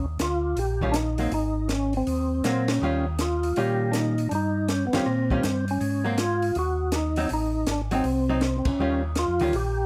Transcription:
Already playing: D#2
0.19 D2 F4, snare, closed hi-hat
0.56 A#1 G4, open hi-hat
0.81 D#3 G3 C#4 F4, kick
0.92 D4, snare, closed hi-hat
0.96 D#4
1.18 F#3 A#3 C4, open hi-hat
1.32 G#1 D#4, open hi-hat
1.69 C#4, snare, closed hi-hat
1.93 C4, open hi-hat
2.07 D#2, open hi-hat
2.44 A#2 F#3 A#3 C4, snare, closed hi-hat
2.68 snare, ride
2.72 C#4
2.82 D#2 D#3 G3 C#4 F4
3.19 F4, snare, closed hi-hat
3.43 open hi-hat
3.56 A#2 D#3 G3 C#4 F4 G4, open hi-hat
3.92 D4, snare, closed hi-hat
3.96 D#4
4.18 open hi-hat
4.29 G2 D4, open hi-hat
4.35 D#4
4.68 C#4, snare, closed hi-hat
4.87 B3
4.93 G2 D#3 G3 C4 C#4 F4, snare, ride
5.06 A#2
5.30 D#3 G3 C#4 F4, kick
5.43 G2, snare, closed hi-hat
5.68 C#4, open hi-hat
5.81 G#2, open hi-hat
6.04 F#3 A#3 C4
6.18 F4, snare, closed hi-hat
6.42 open hi-hat
6.55 D#2 F#4, open hi-hat
6.92 D#4, snare, closed hi-hat
7.16 F#3 C4 D#4, open hi-hat
7.29 A1, open hi-hat
7.34 D#4
7.67 G#1, snare, closed hi-hat
7.71 D4
7.91 F#3 C4 D#4, open hi-hat
8.04 C2, open hi-hat
8.29 F#3 C4 D#4
8.41 snare, closed hi-hat
8.58 C4
8.65 C2 C#4, kick, ride
8.79 D#2 D#3 G3 C#4 F4
9.15 F4, snare, closed hi-hat
9.28 F2
9.40 D2 D#3 G3 C#4 F4, open hi-hat
9.53 A#1 G4, open hi-hat

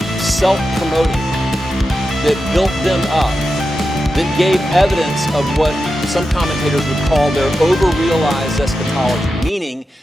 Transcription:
0.00 A1 A2 E3 A3 C4 E4 E5, snare
0.19 A1 E5, crash
0.29 kick
0.38 C2 C3 G3 C4 E4, kick, crash
0.57 C2 G5, crash
0.76 C2, snare, crash
0.95 C2, crash
1.05 kick
1.13 C2 A5, kick, crash
1.32 C2 C3 G3 C4 E4 A5, crash
1.52 C2 C3 G3 C4 E4, snare, crash
1.70 C2, crash
1.80 kick
1.90 C2 C3 G3 C4 E4 G5, kick, crash
2.08 C2 E5, crash
2.27 C2, snare, crash
2.46 C2, crash
2.56 kick
2.65 C2 E5, kick, crash
2.83 C2 C3 G3 C4 E4, crash
3.01 C2 C3 G3 C4 E4 E5, snare, crash
3.21 D2 D3 F3 A3 D4 E5, kick, crash
3.38 D2, crash
3.58 D2 G5, crash
3.77 D2, snare, crash
3.95 D2, crash
4.06 kick
4.15 D2 D3 F3 A3 D4 A5, kick, crash
4.32 D2 F3 A3 D4, crash
4.36 D3
4.52 D2 G5, snare, crash
4.70 D2 D3 F3 A3 D4 A5, crash
4.81 kick
4.90 D2, kick, crash
5.08 D2, crash
5.26 D2, snare, crash
5.30 B5
5.44 D2, crash
5.49 A5
5.56 kick
5.65 D2 D3 F3 A3 D4, kick, crash
5.83 D2 D3 F3 A3 D4 F5, crash
6.02 D2, snare, crash
6.22 D2, crash
6.31 kick
6.39 G1 G2 D3 G3 B3 D4, kick, crash
6.43 D5
6.60 G1, crash
6.77 G1 E5, snare, crash
6.98 G1, crash
7.07 kick
7.15 G1 D5, kick, crash
7.33 G1 G2 D3 G3 B3 D4, crash
7.53 G1 G2 D3 G3 B3 D4, snare, crash
7.72 G1 C5, crash
7.82 kick
7.92 A1 A2 E3 A3 C4 E4, kick, crash
8.11 A1, crash
8.29 A1, snare, crash
8.48 A1, crash
8.58 kick
8.67 A1, kick, crash
8.85 A1 A2 E3 A3 C4 E4, crash
9.04 A1 A2 E3 A3 C4 E4, snare
9.23 A1, floor tom
9.42 A1 A2 E3 A3, kick, open hi-hat

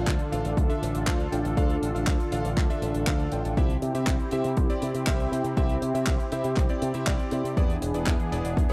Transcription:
Already playing: D3 D4 F4 A4 F5
0.07 D2, kick, clap, closed hi-hat
0.19 closed hi-hat
0.32 A1 D4 F4 A4 F5, closed hi-hat
0.45 A1, closed hi-hat
0.57 D2, kick, closed hi-hat
0.70 D4 F4 A4 E5, closed hi-hat
0.82 A1, closed hi-hat
0.95 A1, closed hi-hat
1.07 D2 D4 F4 A4 F5, kick, clap, closed hi-hat
1.20 closed hi-hat
1.32 A1 D4 F4 A4 G5, closed hi-hat
1.45 A1, closed hi-hat
1.57 D2 D4 F4 A4 F5, kick, closed hi-hat
1.70 closed hi-hat
1.82 A1, closed hi-hat
1.95 A1 D4 F4 A4 F5, closed hi-hat
2.07 D2, kick, clap, closed hi-hat
2.20 closed hi-hat
2.32 A1 D4 F4 A4 F5, closed hi-hat
2.45 A1, closed hi-hat
2.57 D2, kick, clap, closed hi-hat
2.70 D4 F4 A4 E5, closed hi-hat
2.82 A1, closed hi-hat
2.94 A1, closed hi-hat
3.07 D2 D4 F4 A4 F5, kick, clap, closed hi-hat
3.20 closed hi-hat
3.32 A1 D4 F4 A4 G5, closed hi-hat
3.45 A1, closed hi-hat
3.57 C2 C4 E4 G4 E5, kick, closed hi-hat
3.70 closed hi-hat
3.82 C3, closed hi-hat
3.95 C3 C4 E4 G4 E5, closed hi-hat
4.07 C2, kick, clap, closed hi-hat
4.20 closed hi-hat
4.31 C3 C4 E4 G4 E5, closed hi-hat
4.44 C3, closed hi-hat
4.57 C2, kick, closed hi-hat
4.70 C4 E4 G4 D5, closed hi-hat
4.82 C3, closed hi-hat
4.95 C3, closed hi-hat
5.07 C2 C4 E4 G4 E5, kick, clap, closed hi-hat
5.20 closed hi-hat
5.32 C3 C4 E4 G4 G5, closed hi-hat
5.44 C3, closed hi-hat
5.57 C2 C4 E4 G4 E5, kick, closed hi-hat
5.69 closed hi-hat
5.82 C3, closed hi-hat
5.95 C3 C4 E4 G4 E5, closed hi-hat
6.07 C2, kick, clap, closed hi-hat
6.20 closed hi-hat
6.32 C3 C4 E4 G4 E5, closed hi-hat
6.44 C3, closed hi-hat
6.57 C2, kick, clap, closed hi-hat
6.69 C4 E4 G4 D5, closed hi-hat
6.82 C3, closed hi-hat
6.94 C3 C4 E4 G4 E5, closed hi-hat
7.07 C2 C4 E4 G4 D5, kick, clap, closed hi-hat
7.19 closed hi-hat
7.31 C3 C4 E4 G4 D5, closed hi-hat
7.44 C3, closed hi-hat
7.57 E2 E3 B3 D4 E4 G#4 D5, kick, closed hi-hat
7.70 closed hi-hat
7.82 E1, closed hi-hat
7.94 E1 B3 E4 G#4 D5, closed hi-hat
8.06 E2, kick, clap, closed hi-hat
8.20 closed hi-hat
8.32 E1 B3 E4 G#4 D5, closed hi-hat
8.44 E1, closed hi-hat
8.57 E2, kick, closed hi-hat

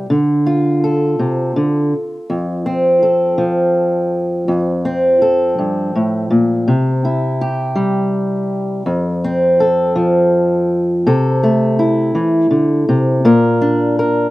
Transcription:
0.10 D3
0.46 F4
0.84 A4
1.19 C3
1.56 D3
2.30 F2
2.66 C4
3.03 A4
3.38 F3
4.48 F2
4.85 C4
5.22 A4
5.58 G2
5.95 A2
6.30 A#2
6.68 C3
7.05 E4
7.41 G4
7.76 G3
8.86 F2
9.24 C4
9.60 A4
9.96 F3
11.07 C3 A4
11.43 A3
11.79 E4
12.15 E3
12.51 D3
12.89 C3
13.25 A#2 A#4
13.62 D4
13.99 A#4

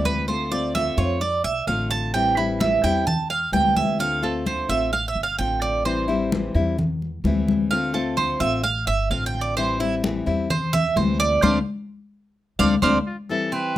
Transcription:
Already playing: D2 E3 G3 C4 E4
0.05 B4, high conga
0.28 D3 A3 C4 F4 C5, high conga
0.51 A3 C4 F4 D5, high conga
0.75 D3 A3 C4 F4 E5, high conga
0.97 F2 A3 C4 F4 C#5, high conga
1.21 D5, muted nylon-string guitar stroke, high conga
1.44 B1 E5, high conga
1.67 A1 D3 A3 C4 F4 F5, high conga
1.91 A5, high conga
2.14 E3 G3 C4 E4 G5, high conga
2.37 G3 C4 E4 B4, high conga
2.60 E3 G3 C4 E4 E5, high conga
2.83 E2 G3 C4 E4 G5, high conga
3.06 A5, muted nylon-string guitar stroke, high conga, low conga
3.30 F5, high conga
3.52 D2 E3 G3 C4 E4 G5, high conga
3.76 E5, high conga
3.99 D3 A3 C4 F4 F5, high conga
4.22 A3 C4 F4 A4, high conga
4.46 D3 A3 C4 F4 C5, high conga
4.69 A1 A3 C4 F4 E5, high conga
4.93 F5, muted nylon-string guitar stroke, high conga
5.08 E5
5.15 G1, high conga
5.23 F5
5.38 A1 D3 A3 C4 F4 G5, high conga
5.62 D5, high conga
5.85 E3 G3 C4 E4 C5, high conga
6.08 G3 C4 E4, high conga
6.32 E3 G3 C4 E4, high conga
6.54 E2 G3 C4 E4, high conga
6.78 muted nylon-string guitar stroke, high conga, low conga
7.02 high conga
7.24 D2 E3 G3 C4 E4, high conga
7.48 high conga
7.71 D3 A3 C4 F4 F5, high conga
7.94 A3 C4 F4 A4, high conga
8.17 D3 A3 C4 F4 C5, high conga
8.40 A1 A3 C4 F4 E5, high conga
8.64 F5, muted nylon-string guitar stroke, high conga
8.87 G1 E5, high conga
9.10 A1 D3 A3 C4 F4 F5, high conga
9.26 G5
9.34 high conga
9.41 D5
9.57 E3 G3 C4 E4 C5, high conga
9.80 G3 C4 E4, high conga
10.03 E3 G3 C4 E4, high conga
10.26 E2 G3 C4 E4, high conga
10.50 C5, muted nylon-string guitar stroke, high conga, low conga
10.73 E5, high conga, low conga
10.96 D2 E3 G3 C4 E4 C5, high conga
11.20 D5
11.42 D2 A3 C4 D4 C5 D5 F5, high conga
12.59 D2 A3 C4 D4 C5 D5 F5, high conga
12.82 D2 A3 C4 D4 C5 D5 F5, high conga
13.06 F4
13.29 E3 G3 C4 E4 A4, high conga
13.52 C4 B4, high conga

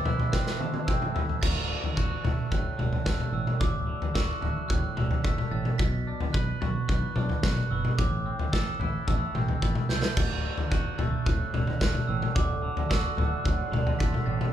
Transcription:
Already playing: A1 A2 C4 A4 C5 E5 C6
0.05 E4 F#6, floor tom, mid tom
0.19 floor tom, mid tom
0.32 C4 F#6, kick, snare
0.47 snare
0.60 A3, high tom
0.74 high tom
0.87 C4 E6, kick, mid tom
1.02 mid tom
1.14 E4, floor tom
1.29 floor tom
1.42 D1 D2 A6, kick, floor tom, crash
1.70 D3
1.84 floor tom
1.96 D1 F#4 F#6, kick
2.24 D1 A3 A6, floor tom, mid tom
2.51 D1 A2 F#6, kick, floor tom
2.78 D1 D3, mid tom
2.93 floor tom
3.06 D1 A3 F#6, kick, snare
3.20 mid tom
3.32 A1 A2 E6
3.47 mid tom
3.60 D1 D2 D6, kick, floor tom
3.87 D3
4.02 floor tom
4.14 D1 F#4 E6, kick, snare
4.41 D1 A3 F#6, floor tom
4.69 D1 A2 F#6, kick, floor tom
4.97 D1 D3, mid tom
5.11 floor tom
5.24 D1 A3 B6, kick
5.38 mid tom
5.51 A1 A2 A6
5.65 mid tom
5.78 B1 B2 B6, kick, floor tom
6.07 D4
6.21 floor tom
6.33 B1 B4 F#6, kick
6.61 B1 F#4 A6, floor tom, mid tom
6.88 B1 B3 F#6, kick, floor tom
7.16 B1 D4, mid tom
7.29 floor tom
7.43 B1 F#4 F#6, kick, snare
7.57 mid tom
7.71 F#1 B3 E6
7.85 mid tom
7.98 A1 A2 D6, kick, floor tom
8.26 C4
8.39 floor tom
8.53 A1 A4 E6, kick, snare
8.79 A1 E4 F#6, floor tom
9.08 A1 A3 E6, kick, floor tom
9.35 A1 C4, mid tom
9.48 floor tom
9.62 A1 E4 A6, kick
9.75 mid tom
9.89 C2 A3 G6, snare
10.02 snare
10.17 D1 D2 A4 D5 F#5 D6 A6, kick, floor tom, crash
10.44 D3
10.58 floor tom
10.70 D1 F#4 F#6, kick
10.98 D1 A3 A6, floor tom, mid tom
11.26 D1 A2 F#6, kick, floor tom
11.54 D1 D3, mid tom
11.67 floor tom
11.80 D1 A3 F#6, kick, snare
11.95 mid tom
12.07 A1 A2 E6
12.22 mid tom
12.35 D1 D2 C6 D6, kick, floor tom
12.63 D3
12.77 floor tom
12.90 D1 F#4 E6, kick, snare
13.17 D1 A3 F#6, floor tom
13.44 D1 A2 F#6, kick, floor tom
13.72 D1 D3, mid tom
13.87 floor tom
13.99 D1 A3 B6, kick
14.14 mid tom
14.26 A1 A2 A6
14.41 mid tom

